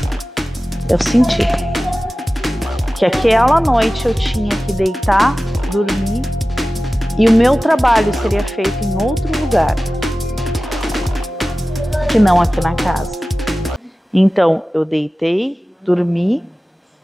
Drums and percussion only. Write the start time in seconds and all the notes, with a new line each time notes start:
0.03 kick, closed hi-hat
0.12 snare, closed hi-hat
0.20 closed hi-hat, shaker
0.38 snare, closed hi-hat
0.46 closed hi-hat
0.55 closed hi-hat, open hi-hat, shaker
0.63 shaker
0.72 snare, closed hi-hat
0.81 shaker
0.89 kick, closed hi-hat, shaker
0.98 snare
1.07 snare, closed hi-hat
1.24 closed hi-hat, open hi-hat, shaker
1.32 snare
1.41 kick, closed hi-hat
1.50 snare, closed hi-hat
1.58 closed hi-hat, shaker
1.76 snare, closed hi-hat
1.84 closed hi-hat
1.93 closed hi-hat, open hi-hat, shaker
2.01 closed hi-hat, shaker
2.10 closed hi-hat
2.19 snare, shaker
2.27 kick, closed hi-hat, shaker
2.36 snare, shaker
2.44 snare, closed hi-hat
2.53 closed hi-hat
2.62 snare, closed hi-hat, open hi-hat, shaker
2.70 snare
2.79 kick, closed hi-hat
2.88 snare, closed hi-hat
2.96 closed hi-hat, shaker
3.13 snare, closed hi-hat
3.22 closed hi-hat
3.31 closed hi-hat, open hi-hat, shaker
3.39 shaker
3.48 snare, closed hi-hat
3.57 shaker
3.65 kick, closed hi-hat, shaker
3.74 snare
3.82 snare, closed hi-hat
4.00 closed hi-hat, open hi-hat, shaker
4.08 snare
4.17 kick, closed hi-hat
4.26 snare, closed hi-hat
4.34 kick, closed hi-hat, shaker
4.51 snare, closed hi-hat
4.60 closed hi-hat
4.69 closed hi-hat, open hi-hat, shaker
4.77 closed hi-hat, shaker
4.86 closed hi-hat
4.94 snare, shaker
5.03 kick, closed hi-hat, shaker
5.12 snare, shaker
5.20 snare, closed hi-hat
5.29 closed hi-hat
5.38 snare, closed hi-hat, open hi-hat, shaker
5.46 snare
5.55 kick, closed hi-hat
5.63 snare, closed hi-hat
5.72 closed hi-hat, shaker
5.89 snare, closed hi-hat
5.98 closed hi-hat
6.07 closed hi-hat, open hi-hat, shaker
6.15 shaker
6.24 snare, closed hi-hat
6.32 shaker
6.41 kick, closed hi-hat, shaker
6.50 snare
6.58 snare, closed hi-hat
6.75 closed hi-hat, open hi-hat, shaker
6.84 snare
6.93 kick, closed hi-hat
7.01 snare, closed hi-hat
7.10 closed hi-hat, shaker
7.27 snare, closed hi-hat
7.36 closed hi-hat
7.45 closed hi-hat, open hi-hat, shaker
7.53 closed hi-hat, shaker
7.62 closed hi-hat
7.70 snare, shaker
7.79 kick, closed hi-hat, shaker
7.88 snare, shaker
7.96 snare, closed hi-hat
8.05 closed hi-hat
8.13 snare, closed hi-hat, open hi-hat, shaker
8.22 snare
8.31 kick, closed hi-hat
8.39 snare, closed hi-hat
8.48 closed hi-hat, shaker
8.65 snare, closed hi-hat
8.74 closed hi-hat
8.82 closed hi-hat, open hi-hat, shaker
8.91 shaker
9.00 snare, closed hi-hat
9.08 shaker
9.17 kick, closed hi-hat, shaker
9.26 snare
9.34 snare, closed hi-hat
9.51 snare, closed hi-hat, open hi-hat, shaker
9.60 snare, closed hi-hat
9.69 kick, closed hi-hat
9.77 snare, closed hi-hat
9.86 closed hi-hat, shaker
9.95 closed hi-hat
10.03 snare, closed hi-hat
10.12 closed hi-hat
10.20 open hi-hat, shaker
10.29 closed hi-hat, shaker
10.38 snare, closed hi-hat
10.46 snare, shaker
10.55 kick, snare, closed hi-hat, shaker
10.64 snare, shaker
10.72 snare, closed hi-hat
10.81 snare, closed hi-hat
10.89 closed hi-hat, open hi-hat, shaker
10.95 snare
10.98 snare
11.07 kick, closed hi-hat
11.15 snare, closed hi-hat
11.24 closed hi-hat, shaker
11.41 snare, closed hi-hat
11.50 closed hi-hat
11.58 closed hi-hat, open hi-hat, shaker
11.67 shaker
11.76 snare, closed hi-hat
11.84 shaker
11.93 kick, closed hi-hat, shaker
12.01 snare
12.10 snare, closed hi-hat
12.27 closed hi-hat, open hi-hat, shaker
12.36 snare
12.45 kick, closed hi-hat
12.53 snare, closed hi-hat
12.62 closed hi-hat, shaker
12.79 snare, closed hi-hat
12.88 closed hi-hat
12.96 closed hi-hat, open hi-hat, shaker
13.05 closed hi-hat, shaker
13.13 closed hi-hat
13.22 snare, shaker
13.31 kick, closed hi-hat, shaker
13.39 snare, shaker
13.48 snare, closed hi-hat
13.57 closed hi-hat
13.65 snare, closed hi-hat, open hi-hat, shaker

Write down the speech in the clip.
Eu senti que aquela noite eu tinha que deitar dormir e o meu trabalho seria feito em outro lugar que não aqui na casa. Então eu deitei, dormi